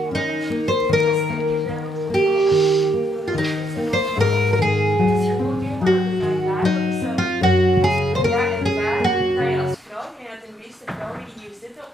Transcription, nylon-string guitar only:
0.00 0.86 D#3 medium
0.11 0.49 C#4 soft
0.50 0.89 A#3 soft
0.89 1.67 D#3 medium
1.29 1.68 A#3 soft
1.69 2.08 D#3 soft
2.10 2.50 A#3 soft
2.51 2.91 D#3 soft
2.93 3.33 A#3 soft
3.34 3.75 D#3 soft
3.76 4.16 A#3 soft
4.17 7.37 G#2 medium
4.58 4.98 D#3 soft
4.99 5.39 F#3 soft
5.39 5.79 C4 soft
5.81 6.21 F#3 soft
6.22 6.61 D#3 soft
6.62 7.01 F#3 soft
7.02 7.40 C4 soft
7.41 9.75 F#2 medium
7.81 8.19 C#3 soft
8.21 8.59 A#3 soft
8.61 8.99 C#4 soft
9.00 9.38 A#3 soft
9.40 9.75 C#3 soft

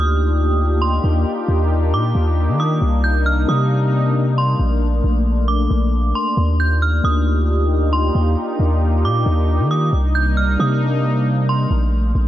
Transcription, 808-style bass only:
0.00 1.00 D2 loud
1.04 1.25 D#2 loud
1.48 1.94 D#2 loud
1.93 2.14 A#2 loud
2.15 2.50 D#2 loud
2.48 2.80 D#3 medium
2.82 3.46 C2 loud
3.48 4.56 C3 loud
4.60 5.02 A#1 loud
5.04 5.68 A#1 loud
5.71 6.13 A#1 loud
6.37 7.01 D#2 loud
7.04 8.11 D2 loud
8.15 8.36 D#2 loud
8.60 9.05 D#2 loud
9.04 9.25 A#2 loud
9.26 9.61 D#2 loud
9.60 9.91 D#3 loud
9.93 10.57 C2 loud
10.60 11.67 C3 loud
11.71 12.13 A#1 loud
12.15 12.28 A#1 loud

